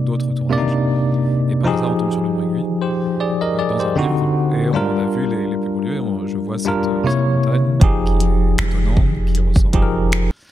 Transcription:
Already playing: C3 A#3 D#4 D5
0.49 C3 A#3 D4 D5
0.58 D#4
1.64 F3 D#4 G4 G#4
2.81 G4 C5
3.20 G#4 D5
3.41 A#4 D#5
3.59 G#4 D5
3.80 G4 C5
3.95 D3 C4 D#4 F#4
4.73 G3 D4 F4 A#4
6.65 G3 D4 F4 A#4
7.04 C3 A#3 E4 C#5
7.80 F1 F3 D#4 G4 G#4, kick, closed hi-hat
8.20 closed hi-hat
8.58 F1, finger snap, closed hi-hat
8.97 F1, kick
9.35 closed hi-hat
9.56 F1, kick
9.73 F1 F3 D#4 G4 G#4, kick, closed hi-hat
9.82 A#4
10.12 finger snap, closed hi-hat

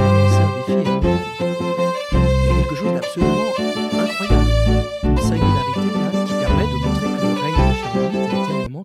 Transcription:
Already playing: G2 G4 C5
0.30 G3 C4 E4 G4
0.67 G3 C4 E4 G4
0.84 G3 C4 E4 G4 B4
1.02 F2 F3 C4 F4 A4
1.39 F3 C4 F4 A4 C5
1.59 F3 C4 F4 A4
1.76 F3 C4 F4 A4 C5
1.96 D5
2.12 C2 F3 C4 F4 A4 C5
2.49 F3 C4 F4 A4
2.84 F3 C4 F4 A4
3.02 D5
3.19 D2 D3 A3 D4 F#4 A4 C5
3.55 A3 D4 F#4 A4 D5
3.75 A3 D4 F#4 A4
3.89 A3 D4 D5
3.93 F#4 A4
4.08 E5
4.27 A1 D3 A3 D4 F#4 D5
4.31 A4
4.66 A3 D4 F#4 A4
5.03 B1 A3 D4 F#4 A4
5.17 C5
5.22 A1 A3 D4 F#4 A4
5.35 B4
5.41 G1 G2 D3 G3 B3 D4 A4
5.73 G3 B3 D4 D5
5.78 A4
5.94 G3 B3 D4 A4
6.11 G3 B3 D4 A4 D5
6.27 G3 B3 D5
6.31 D4 A4
6.47 D2 G2 D3 G3 B3 D4 A4 B4
6.83 G3 B3 D4 A4 D5
7.04 G3 B3 D4 A4
7.18 D5
7.22 G3 B3 D4 A4
7.38 B4
7.56 C2 C3 G3 C4 E4 G4 A4
7.84 G4
7.93 G3 C4 E4 G4
8.11 G3 C4 E4 G4 A4
8.29 G3 C4 E4 G4 B4
8.48 G3 C4 E4 G4 C5

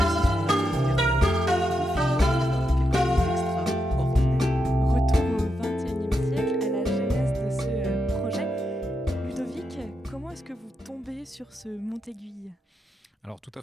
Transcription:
Already playing: A2 G3 D4 E4 A4 D5 G5
0.00 E2 E4
0.23 G2 E3, kick, closed hi-hat
0.47 E3 A#3 D4 G4, cross-stick, closed hi-hat
0.71 C2 D4 A#4 C5 E5, closed hi-hat
0.97 A#4, kick, closed hi-hat
1.21 F2 F3 A3 G4 A4 E5 G5, kick, cross-stick, closed hi-hat
1.47 F4, closed hi-hat
1.71 closed hi-hat
1.95 C2 D4, kick, closed hi-hat
2.19 C2 C3 A3 E4 G4, kick, cross-stick, closed hi-hat
2.44 closed hi-hat
2.68 C2, closed hi-hat
2.93 A3 F4 G4, kick, cross-stick, closed hi-hat
3.17 F2 F3 A4 E5, kick, closed hi-hat
3.21 G5
3.42 closed hi-hat
3.66 A3 G4, cross-stick, closed hi-hat
3.91 C2, kick, closed hi-hat
4.15 C2 C3, kick, closed hi-hat
4.40 A3 E4 G4 A5, cross-stick, closed hi-hat
4.53 G5
4.65 C2 E5, closed hi-hat
4.89 F5, kick, closed hi-hat
5.13 F2 F3 C4 E4 A4, kick, cross-stick, closed hi-hat
5.38 F2, closed hi-hat
5.63 C4 E4 A4, closed hi-hat
5.87 G#4, kick, closed hi-hat
6.11 C2 C3 A4, kick, cross-stick, closed hi-hat
6.36 C4 E4 A4 A#4, closed hi-hat
6.61 C5, closed hi-hat
6.85 G2 G3 A#3 E4 C#5, kick, cross-stick, closed hi-hat
7.10 C2 C3 D5, kick, closed hi-hat
7.34 C2 G4, closed hi-hat
7.59 A#4, cross-stick, closed hi-hat
7.84 G3 A#3 E4 D5, kick, closed hi-hat
8.09 G2 E5, kick, closed hi-hat
8.33 G3 A#3 E4 C5, cross-stick, closed hi-hat
8.58 G4, closed hi-hat
8.82 C2 E4, kick, closed hi-hat
9.07 F2 E3 A3 C4 F4, kick, cross-stick, closed hi-hat
9.32 F2 C4, closed hi-hat
9.56 E3 A3 C4, closed hi-hat
9.81 kick, closed hi-hat
10.05 C2 C3, kick, cross-stick, closed hi-hat
10.29 E3 A3 C4, closed hi-hat
10.55 closed hi-hat
10.79 F2 G3 A#3 E4, kick, cross-stick, closed hi-hat
11.03 C2 C3, kick, closed hi-hat
11.22 A#4
11.28 closed hi-hat
11.39 D5
11.53 G5, cross-stick, closed hi-hat
11.78 G3 A#3 E4 E5, kick, closed hi-hat
12.02 G2, kick, closed hi-hat
12.27 G3 A#3 E4, cross-stick, closed hi-hat
12.51 closed hi-hat
12.76 C2, kick, closed hi-hat

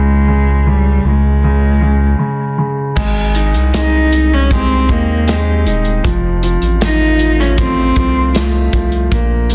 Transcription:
Already playing: C#2 C#3 G#3
0.28 C#3
0.67 C#3 G3
1.05 C#2 C#3
1.09 G#3
1.44 C#3
1.81 C#3
2.19 C#3
2.58 C#3
2.96 G#1 G#3, kick, crash
3.35 D#4, closed hi-hat
3.54 C2, closed hi-hat
3.74 G#3 C4 D#4 G4, snare, closed hi-hat
4.12 D#4, closed hi-hat
4.34 C#4
4.51 G#3 C4 D#4 G4, kick, closed hi-hat
4.89 D#2 A#3 D#4, kick, closed hi-hat
5.27 G#3 C4 D#4 G4, snare, closed hi-hat
5.65 D#1 D#4, closed hi-hat
5.85 closed hi-hat
6.04 F1 F2 F3, kick, closed hi-hat
6.43 F3, closed hi-hat
6.62 A1, closed hi-hat
6.81 F3 A3 D#4 F4, snare, closed hi-hat
7.19 F3, closed hi-hat
7.40 C#4, snare
7.58 F3 A3 C4 D#4 F4, kick, closed hi-hat
7.96 C2 F3, kick, closed hi-hat
8.34 F3 A3 D#4 F4, snare, closed hi-hat
8.73 C2 F3, kick, closed hi-hat
8.92 closed hi-hat
9.11 A#1 A#2 A#3, kick, closed hi-hat
9.50 A#3, closed hi-hat

